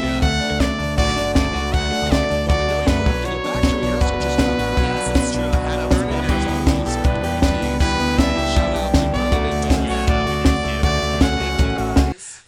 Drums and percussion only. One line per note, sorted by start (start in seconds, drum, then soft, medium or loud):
0.04 open hi-hat medium
0.22 kick loud
0.22 hi-hat pedal medium
0.22 ride medium
0.41 open hi-hat medium
0.60 kick loud
0.60 snare loud
0.60 hi-hat pedal medium
0.60 ride medium
0.80 open hi-hat medium
0.98 kick loud
0.98 hi-hat pedal medium
0.98 ride medium
1.17 open hi-hat medium
1.35 kick loud
1.35 snare loud
1.35 hi-hat pedal medium
1.35 ride medium
1.56 open hi-hat medium
1.74 kick loud
1.74 hi-hat pedal medium
1.74 ride medium
1.93 open hi-hat medium
2.12 kick loud
2.12 snare loud
2.12 hi-hat pedal medium
2.12 ride medium
2.31 open hi-hat medium
2.49 kick loud
2.49 hi-hat pedal medium
2.49 ride medium
2.69 open hi-hat medium
2.87 kick loud
2.87 snare loud
2.87 hi-hat pedal medium
2.87 ride medium
3.06 kick loud
3.06 open hi-hat medium
3.25 hi-hat pedal medium
3.25 ride medium
3.44 open hi-hat medium
3.63 kick loud
3.63 snare loud
3.63 hi-hat pedal medium
3.63 ride medium
3.83 open hi-hat medium
4.01 kick loud
4.01 hi-hat pedal medium
4.01 ride medium
4.20 open hi-hat medium
4.38 kick loud
4.38 snare loud
4.38 hi-hat pedal medium
4.38 ride medium
4.59 open hi-hat medium
4.77 kick loud
4.77 hi-hat pedal medium
4.77 ride medium
4.96 open hi-hat medium
5.15 kick loud
5.15 snare loud
5.15 hi-hat pedal medium
5.15 ride medium
5.35 open hi-hat medium
5.53 kick loud
5.53 hi-hat pedal medium
5.53 ride medium
5.72 open hi-hat medium
5.91 kick loud
5.91 snare loud
5.91 hi-hat pedal medium
5.91 ride medium
6.11 open hi-hat medium
6.29 kick loud
6.29 crash medium
6.48 open hi-hat medium
6.67 kick loud
6.67 snare loud
6.67 hi-hat pedal medium
6.67 ride medium
6.86 open hi-hat medium
7.04 kick loud
7.04 hi-hat pedal medium
7.04 ride medium
7.24 open hi-hat medium
7.42 kick loud
7.42 snare loud
7.42 hi-hat pedal medium
7.42 ride medium
7.62 open hi-hat medium
7.80 kick loud
7.80 hi-hat pedal medium
7.80 ride medium
8.00 open hi-hat medium
8.19 kick loud
8.19 snare loud
8.19 hi-hat pedal medium
8.19 ride medium
8.38 open hi-hat medium
8.56 kick loud
8.56 hi-hat pedal medium
8.56 ride medium
8.76 open hi-hat medium
8.94 kick loud
8.94 snare loud
8.94 hi-hat pedal medium
8.94 ride medium
9.14 open hi-hat medium
9.32 kick loud
9.32 hi-hat pedal medium
9.32 ride medium
9.51 open hi-hat medium
9.70 kick loud
9.70 snare loud
9.70 hi-hat pedal medium
9.70 ride medium
9.90 open hi-hat medium
10.07 kick loud
10.07 hi-hat pedal medium
10.07 ride medium
10.27 open hi-hat medium
10.45 kick loud
10.45 snare loud
10.45 hi-hat pedal medium
10.45 ride medium
10.65 open hi-hat medium
10.83 kick loud
10.83 hi-hat pedal medium
10.83 ride medium
11.02 open hi-hat medium
11.20 kick loud
11.20 snare loud
11.20 hi-hat pedal medium
11.20 ride medium
11.40 open hi-hat medium
11.58 kick loud
11.58 hi-hat pedal medium
11.58 ride medium
11.78 open hi-hat medium
11.96 kick loud
11.96 snare loud
11.96 hi-hat pedal medium
11.96 ride medium